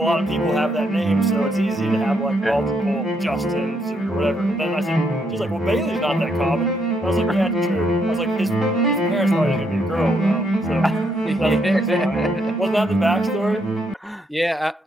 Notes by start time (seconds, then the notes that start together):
0.06 F3
0.16 G3
0.27 D2
0.38 F3
0.51 A3
0.63 A#3
0.76 A3
0.88 G3
1.02 G2
1.16 A#3
1.29 A3
1.41 C4
1.53 G3
1.66 A3
1.77 A2
1.90 A3
2.03 G3
2.15 A#3
2.28 G3
2.40 A3
2.52 D2
2.66 A3
2.79 G3
2.91 A#3
3.04 F3
3.17 G3
3.29 D2
3.43 F3
3.55 A3
3.69 A#3
3.83 A3
3.96 G3
4.09 F2
4.23 A3
4.36 G3
4.49 A#3
4.61 F3
4.73 G3
4.84 E3
4.96 D3
5.09 C3
5.22 A#2
5.33 A2
5.46 G2
5.58 F2
5.71 A#3
5.83 A3
5.95 C4
6.07 E3
6.17 A3
6.29 F2
6.41 E3
6.53 A#3
6.66 C4
6.78 A#3
6.90 A3
7.03 F2
7.16 A3
7.30 G3
7.41 A#3
7.53 F3
7.65 G3
7.76 F2
7.88 F3
8.01 A3
8.12 A#3
8.24 A3
8.36 G3
8.47 A2
8.61 C4
8.73 A#3
8.84 D4
8.97 F3
9.09 A#3
9.18 G3
9.31 E3
9.43 C3
9.55 A2
9.67 G2
9.80 F2
9.92 E2
10.06 A3
10.19 G3
10.30 A#3
10.42 G3
10.54 A3
10.64 E2
10.77 G3
10.88 A3
11.01 A#3
11.14 A3
11.26 G3
11.39 D2
11.52 A3
11.63 G3
11.76 A#3
11.88 F3
12.00 G3
12.12 D2
12.24 F3
12.36 A3
12.48 A#3
12.61 A3
12.74 G3
12.87 G2
13.01 A#3
13.14 A3
13.27 C4
13.38 G3
13.51 A3
13.62 A2
13.76 A3
13.89 G3